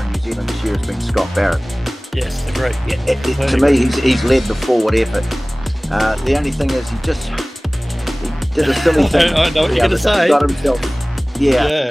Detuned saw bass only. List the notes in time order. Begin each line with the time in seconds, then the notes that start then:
Already playing: A#1
1.18 F2
1.52 A#1
2.21 F1
2.56 A#1
2.90 A#1
3.07 C#2
4.28 D#1
4.97 A#1
5.32 D#1
6.70 A#1
7.04 D#1
7.73 A#1
8.08 D#1
8.59 C#2
9.80 A#1
10.49 F1
10.83 A#1